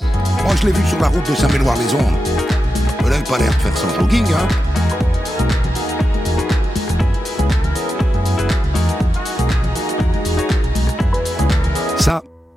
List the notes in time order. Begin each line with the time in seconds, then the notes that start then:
Already playing: B3 C#4 E4 G#4 G#5
0.00 B3 E4 G#4, muted fingered electric bass stroke, kick, shaker
0.13 F#2 B3 C#4 E4 G#4, closed hi-hat, high conga
0.25 open hi-hat, shaker
0.38 F#1 B3 E4 G#4, closed hi-hat, shaker
0.50 B3 C#4 E4 G#4, kick, clap, shaker
0.64 C#2, closed hi-hat
0.74 E2 D#4 F#4 G#4 A#4 D#5, open hi-hat, high conga, shaker
0.89 closed hi-hat, shaker
1.00 E2 A#3 D#4 F#4 G#4, kick, shaker
1.14 F#4, closed hi-hat
1.25 open hi-hat, shaker
1.38 B1 A#3 D#4 F#4 G#4, closed hi-hat, high conga, shaker
1.50 G#4, kick, clap, shaker
1.63 G#4, closed hi-hat, low conga, shaker
1.75 A#3 D#4 F#4 G#4, open hi-hat, shaker
1.88 muted clean electric guitar stroke, closed hi-hat, shaker
1.99 E2 D#4 F#4 G#4 A#4, kick, shaker
2.13 A#3 D#4 F#4 G#4, closed hi-hat, high conga
2.24 E1, open hi-hat, shaker
2.26 shaker
2.38 D#4 F#4 G#4 A#4, closed hi-hat, shaker
2.50 A#3 D#4 F#4 G#4, kick, clap, shaker
2.64 B1, closed hi-hat
2.74 B1, muted clean electric guitar stroke, open hi-hat, high conga, shaker
2.87 muted clean electric guitar stroke, closed hi-hat, shaker
2.99 F#2 B3 C#4 E4 G#4 B4, kick, shaker
3.14 closed hi-hat
3.26 open hi-hat, shaker
3.39 C#2 B3 C#4 E4 G#4, closed hi-hat, high conga, shaker
3.50 A#4, kick, clap, shaker
3.64 closed hi-hat, low conga, shaker
3.74 B3 C#4 E4 G#4 D#5, open hi-hat, shaker
3.88 muted clean electric guitar stroke, closed hi-hat, shaker
3.99 E4 G#4 C#5, muted fingered electric bass stroke, kick, shaker
4.14 F#2 B3 C#4 E4 G#4, closed hi-hat, high conga
4.26 open hi-hat, shaker
4.38 F#1 E4 G#4 B4, closed hi-hat, shaker
4.50 B3 C#4 E4 G#4, kick, clap, shaker
4.64 C#2, closed hi-hat
4.74 E2 D#4 F#4 G#4 A#4 D#5 A#5, open hi-hat, high conga, shaker
4.90 closed hi-hat, shaker
5.00 E2 A#3 D#4 F#4 G#4, kick, shaker
5.14 closed hi-hat, shaker
5.25 A#4, open hi-hat, shaker
5.39 B1 A#3 D#4 F#4 G#4, closed hi-hat, high conga, shaker
5.50 kick, clap, shaker
5.63 closed hi-hat, low conga, shaker
5.75 A#3 D#4 F#4 G#4, open hi-hat, shaker
5.88 muted clean electric guitar stroke, closed hi-hat, shaker
5.99 D#4 F#4 G#4 A#4, kick, shaker
6.14 A#3 D#4 F#4 G#4, closed hi-hat, high conga
6.25 E1, open hi-hat, shaker
6.38 D#4 F#4 G#4 B4, closed hi-hat, shaker
6.50 A#3 D#4 F#4 G#4, kick, clap, shaker
6.64 closed hi-hat
6.74 muted clean electric guitar stroke, muted fingered electric bass stroke, open hi-hat, high conga, shaker
6.88 E1, muted clean electric guitar stroke, closed hi-hat, shaker
7.00 F#2 B3 C#4 E4 G#4 B4, kick, shaker
7.14 closed hi-hat
7.25 open hi-hat, shaker
7.38 C#2 B3 C#4 E4 G#4, closed hi-hat, high conga, shaker
7.50 A#4, kick, clap, shaker
7.63 closed hi-hat, low conga, shaker
7.75 B3 C#4 E4 G#4, open hi-hat, shaker
7.88 muted clean electric guitar stroke, closed hi-hat, shaker
7.99 E4 G#4 B4, muted fingered electric bass stroke, kick, shaker
8.13 F#2 B3 C#4 E4 G#4, closed hi-hat, high conga
8.25 open hi-hat, shaker
8.38 F#1 E4 G#4 B4, closed hi-hat, shaker
8.50 B3 C#4 E4 G#4, kick, clap, shaker
8.63 C#2, closed hi-hat
8.74 E2 D#4 F#4 G#4 A#4 D#5 A#5, open hi-hat, high conga, shaker
8.89 closed hi-hat, shaker
9.00 E2 A#3 D#4 F#4 G#4, kick, shaker
9.14 F#4, closed hi-hat
9.25 open hi-hat, shaker
9.39 B1 A#3 D#4 F#4 G#4, closed hi-hat, high conga, shaker
9.49 G#4, kick, clap, shaker
9.64 G#4, closed hi-hat, low conga, shaker
9.75 A#3 D#4 F#4 G#4, open hi-hat, shaker
9.87 muted clean electric guitar stroke, closed hi-hat, shaker
9.99 E2 D#4 F#4 G#4 A#4, kick, shaker
10.14 D#4 F#4 G#4, closed hi-hat, high conga
10.25 E1, open hi-hat, shaker
10.37 D#4 F#4 G#4 C#5, closed hi-hat, shaker
10.50 A#3 D#4 F#4 G#4, kick, clap, shaker
10.64 B1, closed hi-hat
10.74 B1, muted clean electric guitar stroke, open hi-hat, high conga, shaker
10.87 muted clean electric guitar stroke, closed hi-hat, shaker
10.99 F#2 B3 C#4 E4 G#4 B4 G#5, kick, shaker
11.14 closed hi-hat
11.25 open hi-hat, shaker
11.38 C#2 B3 C#4 E4 G#4, closed hi-hat, high conga, shaker
11.50 A#4, kick, clap, shaker
11.64 closed hi-hat, low conga, shaker
11.74 B3 C#4 E4 G#4 D#5, open hi-hat, shaker
11.88 muted clean electric guitar stroke, closed hi-hat, shaker
11.99 E4 G#4 B4, muted fingered electric bass stroke, kick, shaker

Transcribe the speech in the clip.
Moi, je l'ai vue sur la route de Saint-Méloire-les-Ondes. Elle n'avait pas l'air de faire son jogging, hein Ça,